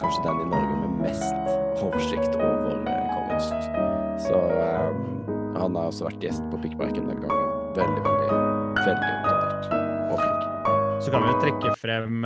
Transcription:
0.00 0.53 C#2 medium
0.00 0.49 E3 soft
0.00 0.49 C#4 soft
0.00 0.49 G#4 soft
0.00 0.56 E5 medium
0.00 0.56 F#5 medium
0.00 0.56 G#5 medium
0.00 0.29 B5 medium
0.28 0.53 C#6 medium
0.53 0.97 C#2 medium
0.53 1.22 A#5 medium
0.99 1.89 E3 soft
0.99 1.90 C#4 soft
0.99 1.90 E4 soft
1.21 1.46 F#5 medium
1.46 1.93 C#5 medium
1.93 2.39 D#2 soft
1.93 2.16 B4 medium
2.17 2.40 C#5 medium
2.39 3.31 G#3 soft
2.39 3.31 B3 soft
2.39 3.31 D#4 soft
2.39 2.87 D#5 medium
2.86 3.11 F#5 medium
3.09 3.33 G#5 medium
3.30 3.77 D#2 soft
3.30 3.54 D#5 medium
3.51 3.77 E5 medium
3.74 4.73 G3 soft
3.74 4.73 C#4 soft
3.74 4.73 D#4 soft
3.74 4.26 D#5 medium
4.25 4.52 C#5 medium
4.50 4.76 A#4 medium
4.75 5.27 G#1 soft
4.75 7.56 B4 medium
5.28 6.27 G#3 soft
5.28 6.27 B3 soft
5.28 6.27 D#4 soft
6.30 6.79 D#2 soft
6.80 7.77 G#3 soft
6.80 7.77 B3 soft
6.80 7.78 D#4 soft
7.30 7.77 C#5 medium
7.30 7.81 C#6 medium
7.81 8.28 G#1 medium
7.81 8.03 B4 medium
7.81 8.05 B5 medium
8.05 8.28 C#5 medium
8.05 8.29 C#6 medium
8.29 9.21 G#3 soft
8.29 9.22 B3 soft
8.29 9.22 D#4 soft
8.29 8.75 D#5 medium
8.29 8.78 D#6 medium
8.76 9.00 F#5 medium
8.76 9.01 F#6 medium
9.02 9.24 G#5 medium
9.02 9.25 G#6 medium
9.24 9.70 G1 medium
9.24 9.68 D#5 medium
9.24 9.71 D#6 medium
9.71 10.65 A#3 soft
9.71 10.65 D#4 soft
9.71 10.17 E5 medium
9.71 10.20 E6 medium
10.18 10.65 D#5 medium
10.18 10.67 D#6 medium
10.65 11.13 G#1 medium
10.65 11.11 C#5 medium
10.65 11.14 C#6 medium
11.14 11.74 G#3 soft
11.14 11.74 B3 soft
11.14 11.74 D#4 soft
11.14 11.22 B5 medium
11.21 11.29 C#6 medium
11.27 11.61 B4 medium
11.27 11.63 B5 medium
11.63 11.74 D#5 medium
11.63 11.74 D#6 medium

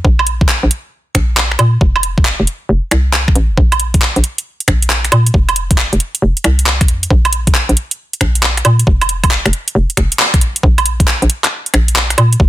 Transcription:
0.05 0.58 A#1 medium
0.05 kick loud
0.19 high woodblock medium
0.27 closed hi-hat loud
0.41 kick loud
0.49 clap loud
0.63 0.69 A#1 medium
0.71 closed hi-hat medium
1.15 1.56 A#1 medium
1.15 finger snap medium
1.15 kick medium
1.15 closed hi-hat loud
1.37 clap loud
1.51 finger snap soft
1.59 1.77 A#2 medium
1.59 closed hi-hat medium
1.59 high woodblock medium
1.81 2.34 F1 loud
1.81 kick loud
1.96 high woodblock medium
2.03 closed hi-hat loud
2.18 kick loud
2.25 clap loud
2.40 2.45 F1 medium
2.47 closed hi-hat medium
2.69 2.80 F1 loud
2.91 3.32 C2 medium
2.91 finger snap medium
2.91 closed hi-hat loud
3.13 clap loud
3.28 finger snap soft
3.28 kick loud
3.35 3.52 A1 medium
3.35 closed hi-hat medium
3.50 3.56 F1 medium
3.58 4.10 A#1 medium
3.58 kick loud
3.72 closed hi-hat medium
3.72 high woodblock medium
3.80 closed hi-hat loud
3.94 kick loud
3.94 closed hi-hat medium
4.02 clap loud
4.16 4.22 A#1 medium
4.16 closed hi-hat soft
4.24 closed hi-hat medium
4.38 closed hi-hat medium
4.60 closed hi-hat soft
4.68 5.09 A#1 medium
4.68 finger snap medium
4.68 kick medium
4.68 closed hi-hat loud
4.82 closed hi-hat medium
4.90 clap loud
5.05 finger snap soft
5.05 closed hi-hat soft
5.12 5.30 A#2 medium
5.12 closed hi-hat medium
5.12 high woodblock medium
5.26 closed hi-hat medium
5.34 5.87 F1 loud
5.34 kick loud
5.49 closed hi-hat medium
5.49 high woodblock medium
5.56 closed hi-hat loud
5.71 kick loud
5.71 closed hi-hat medium
5.78 clap loud
5.93 5.98 F1 medium
5.93 closed hi-hat soft
6.00 closed hi-hat medium
6.15 closed hi-hat medium
6.22 6.33 F1 loud
6.37 closed hi-hat soft
6.44 6.90 C2 loud
6.44 finger snap medium
6.44 closed hi-hat loud
6.59 closed hi-hat medium
6.66 clap loud
6.81 finger snap soft
6.81 kick loud
6.81 closed hi-hat medium
6.88 7.07 F2 medium
6.88 closed hi-hat medium
7.03 closed hi-hat medium
7.10 7.63 A#1 loud
7.10 kick loud
7.25 closed hi-hat medium
7.25 high woodblock medium
7.33 closed hi-hat loud
7.47 kick loud
7.47 closed hi-hat medium
7.55 clap loud
7.69 7.75 A#1 medium
7.69 closed hi-hat soft
7.77 closed hi-hat medium
7.91 closed hi-hat medium
8.13 closed hi-hat soft
8.21 8.62 A#1 medium
8.21 finger snap medium
8.21 kick medium
8.21 closed hi-hat loud
8.35 closed hi-hat medium
8.43 clap loud
8.57 finger snap soft
8.57 closed hi-hat medium
8.65 8.83 A#2 medium
8.65 closed hi-hat medium
8.65 high woodblock medium
8.79 closed hi-hat medium
8.87 9.40 F1 loud
8.87 kick loud
9.01 closed hi-hat medium
9.01 high woodblock medium
9.09 closed hi-hat loud
9.24 kick medium
9.24 closed hi-hat medium
9.24 high woodblock medium
9.31 clap loud
9.46 9.51 F1 medium
9.46 finger snap medium
9.46 closed hi-hat soft
9.53 closed hi-hat medium
9.68 closed hi-hat medium
9.75 9.86 F1 loud
9.90 closed hi-hat soft
9.97 10.08 F1 loud
9.97 finger snap medium
9.97 kick medium
9.97 closed hi-hat loud
10.12 closed hi-hat medium
10.19 clap loud
10.34 finger snap soft
10.34 kick loud
10.34 closed hi-hat medium
10.41 closed hi-hat medium
10.56 closed hi-hat medium
10.63 11.16 A#1 loud
10.63 kick loud
10.78 closed hi-hat medium
10.78 high woodblock medium
10.86 closed hi-hat loud
11.00 kick loud
11.00 closed hi-hat medium
11.08 clap loud
11.22 11.28 A#1 medium
11.22 closed hi-hat soft
11.30 closed hi-hat loud
11.44 clap medium
11.44 closed hi-hat medium
11.66 closed hi-hat soft
11.74 12.15 A#1 medium
11.74 finger snap medium
11.74 closed hi-hat loud
11.88 closed hi-hat medium
11.96 clap loud
12.10 finger snap soft
12.10 closed hi-hat soft
12.18 12.36 A#2 medium
12.18 closed hi-hat loud
12.18 high woodblock medium
12.33 closed hi-hat medium
12.40 12.48 F1 loud
12.40 kick loud

